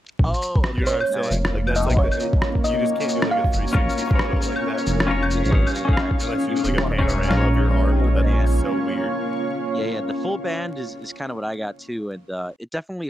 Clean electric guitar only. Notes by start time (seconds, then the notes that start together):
3.73 C#4 F4 A#4
3.77 C#5
4.07 C#4 F4
4.13 A#4 C#5
5.07 C#4 F4 A#4
5.11 C#5
5.51 C#4 D#4 G#4 C#5
5.85 C#4 D#4
5.90 G#4 F5
6.99 C#4 D#4 G#4 C#5
7.25 C#4 F4
7.33 A#4 C#5